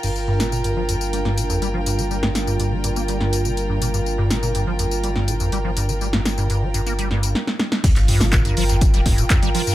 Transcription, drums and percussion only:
0.03 crash, tambourine
0.16 tambourine
0.40 snare, closed hi-hat, tambourine
0.52 tambourine
0.64 closed hi-hat, tambourine
0.89 closed hi-hat, tambourine
1.01 tambourine
1.13 closed hi-hat, tambourine
1.25 snare
1.38 closed hi-hat, tambourine
1.50 tambourine
1.62 closed hi-hat, tambourine
1.86 closed hi-hat, tambourine
1.99 tambourine
2.11 tambourine
2.23 snare
2.35 snare, closed hi-hat, tambourine
2.47 tambourine
2.60 closed hi-hat, tambourine
2.84 closed hi-hat, tambourine
2.96 tambourine
3.08 closed hi-hat, tambourine
3.21 snare
3.33 closed hi-hat, tambourine
3.45 tambourine
3.57 closed hi-hat, tambourine
3.82 closed hi-hat, tambourine
3.94 tambourine
4.06 tambourine
4.31 snare, closed hi-hat, tambourine
4.43 tambourine
4.55 closed hi-hat, tambourine
4.79 closed hi-hat, tambourine
4.91 tambourine
5.04 closed hi-hat, tambourine
5.16 snare
5.28 closed hi-hat, tambourine
5.40 tambourine
5.52 closed hi-hat, tambourine
5.77 closed hi-hat, tambourine
5.89 tambourine
6.01 tambourine
6.13 snare
6.25 snare, closed hi-hat, tambourine
6.38 tambourine
6.50 closed hi-hat, tambourine
6.74 closed hi-hat, tambourine
6.87 tambourine
6.99 closed hi-hat, tambourine
7.11 snare
7.23 closed hi-hat, tambourine
7.35 snare
7.47 snare
7.59 snare
7.72 snare
7.84 kick, closed hi-hat, tambourine, crash
7.96 clap, closed hi-hat, tambourine
8.08 closed hi-hat, open hi-hat
8.21 snare, closed hi-hat, tambourine
8.33 kick, snare, clap, closed hi-hat, tambourine
8.45 closed hi-hat, tambourine
8.57 closed hi-hat, open hi-hat
8.69 snare, closed hi-hat, tambourine
8.81 kick, closed hi-hat, tambourine
8.94 snare, closed hi-hat, tambourine
9.06 kick, snare, closed hi-hat, open hi-hat
9.18 closed hi-hat, tambourine
9.30 kick, snare, clap, closed hi-hat, tambourine
9.43 snare, closed hi-hat, tambourine
9.55 closed hi-hat, open hi-hat
9.67 tambourine

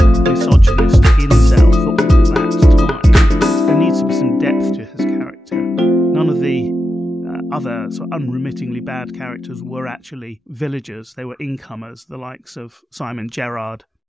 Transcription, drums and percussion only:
0.00 high agogo
0.14 shaker
0.25 high agogo
0.41 shaker
0.52 kick, shaker
0.67 high agogo, shaker
0.79 cross-stick
0.93 kick, shaker
1.04 kick, clap, high agogo, shaker
1.20 shaker
1.30 open hi-hat, high agogo, shaker
1.47 shaker
1.57 kick, shaker
1.73 high agogo, shaker
1.98 cross-stick, shaker
2.10 kick, high agogo, shaker
2.25 shaker
2.36 cross-stick, high agogo
2.51 shaker
2.62 kick, shaker
2.78 high agogo, shaker
2.89 cross-stick
3.04 kick, shaker
3.15 kick, cross-stick, clap, high agogo, shaker
3.30 shaker
3.41 cross-stick, open hi-hat, high agogo, shaker
3.57 shaker

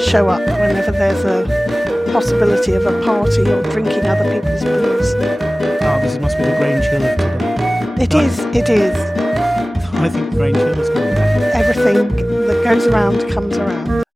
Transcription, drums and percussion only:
0.08 davul high
0.18 davul high
0.39 davul high
0.48 davul high
0.60 davul high
0.70 davul high
0.89 davul low
1.10 davul high
1.19 davul high
1.28 davul high
1.38 davul high
1.47 davul low
1.58 davul high
1.69 davul high
1.87 davul high
1.97 davul high
2.09 davul high
2.19 davul high
2.28 davul high
2.50 davul high
2.68 davul low
2.89 davul high
2.99 davul high
3.07 davul high
3.16 davul high
3.24 davul low
3.36 davul high
3.45 davul high
3.64 davul high
3.76 davul high
3.87 davul high
3.96 davul high
4.05 davul high
4.16 davul high
4.28 davul high
4.46 davul low
4.66 davul high
4.75 davul high
4.84 davul high
4.92 davul high
5.01 davul low
5.13 davul high
5.23 davul high
5.32 davul high
5.41 davul high
5.63 davul high
5.73 davul high
5.82 davul high, davul low
5.93 davul high
6.04 davul high
6.14 davul high
6.24 davul low
6.34 davul high
6.44 davul high
6.62 davul high
6.80 davul low
6.91 davul high
7.00 davul high
7.19 davul high
7.29 davul high
7.40 davul high
7.50 davul high
7.59 davul high
7.70 davul high
7.82 davul high
7.98 davul low
8.19 davul high
8.29 davul high
8.39 davul high
8.47 davul high
8.55 davul low
8.66 davul high
8.77 davul high
8.95 davul high
9.08 davul high
9.19 davul high
9.27 davul high
9.36 davul high
9.47 davul high
9.58 davul high
9.76 davul low
9.96 davul high
10.06 davul high
10.15 davul high
10.24 davul high
10.33 davul low
10.45 davul high
10.55 davul high
10.73 davul high
10.86 davul high
10.96 davul high
11.07 davul high
11.16 davul high
11.28 davul high
11.38 davul high
11.57 davul low
11.77 davul high
11.86 davul high
11.95 davul high
12.03 davul high
12.11 davul low
12.21 davul high
12.42 davul high
12.52 davul high
12.63 davul high
12.74 davul high
12.83 davul high
12.92 davul high, davul low
13.04 davul high
13.15 davul high
13.24 davul high
13.33 davul low
13.42 davul high
13.53 davul high
13.62 davul high
13.71 davul high
13.88 davul low
13.99 davul high

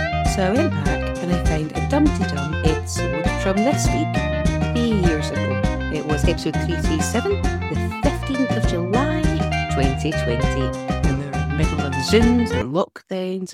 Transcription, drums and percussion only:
0.25 kick, snare, high conga, low agogo, maracas
0.55 muted conga, maracas
0.85 kick, snare, muted conga, low agogo, maracas
1.15 snare, muted conga, maracas
1.32 snare, low agogo
1.45 kick, high conga, maracas
1.62 snare
1.75 high conga, low agogo, maracas
2.06 kick, snare, muted conga, maracas
2.21 snare, low agogo
2.37 maracas
2.65 kick, snare, high conga, low agogo, maracas
2.96 muted conga, maracas
3.24 kick, snare, muted conga, low agogo, maracas
3.55 snare, muted conga, maracas
3.71 snare, low agogo
3.84 kick, high conga, maracas
4.14 snare, low agogo, maracas
4.45 kick, snare, muted conga, high conga, maracas
4.61 snare, low agogo
4.76 maracas
5.03 kick, snare, high conga, low agogo, maracas
5.34 muted conga, maracas
5.63 kick, snare, low agogo, maracas
5.94 snare, muted conga, maracas
6.09 snare, low agogo
6.24 kick, high conga, maracas
6.41 snare
6.53 high conga, low agogo, maracas
6.84 kick, snare, muted conga, maracas
6.99 snare, low agogo
7.13 maracas
7.43 kick, snare, high conga, low agogo, maracas
7.74 muted conga, maracas
8.03 kick, snare, low agogo, maracas
8.34 muted conga, maracas
8.50 snare, low agogo
8.63 kick, high conga, maracas
8.93 snare, low agogo, maracas
9.23 kick, snare, muted conga, high conga, maracas
9.40 snare, low agogo
9.52 maracas
9.83 kick, snare, high conga, low agogo, maracas
10.12 muted conga, maracas
10.42 kick, snare, muted conga, low agogo, maracas
10.73 snare, muted conga, maracas
10.88 snare, low agogo
11.03 kick, high conga, maracas
11.33 high conga, low agogo, maracas
11.63 kick, snare, muted conga, maracas
11.78 snare, low agogo
11.93 maracas
12.08 snare
12.21 kick, snare, high conga, low agogo, maracas
12.52 muted conga, maracas

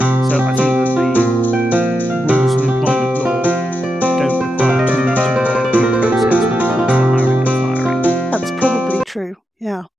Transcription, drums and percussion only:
0.01 shaker
0.29 shaker
0.57 shaker
0.86 shaker
1.15 shaker
1.43 shaker
1.71 shaker
2.00 shaker
2.29 shaker
2.58 shaker
2.86 shaker
3.15 shaker
3.44 shaker
3.72 shaker
4.01 shaker
4.30 shaker
4.58 shaker
4.87 shaker
5.07 shaker
5.16 shaker
5.45 shaker
5.55 shaker
5.73 shaker
5.93 shaker
6.02 shaker
6.12 shaker
6.31 shaker
6.60 shaker
6.89 shaker
7.18 shaker
7.46 shaker
7.76 shaker
8.04 shaker
8.32 shaker
8.61 shaker
8.90 shaker

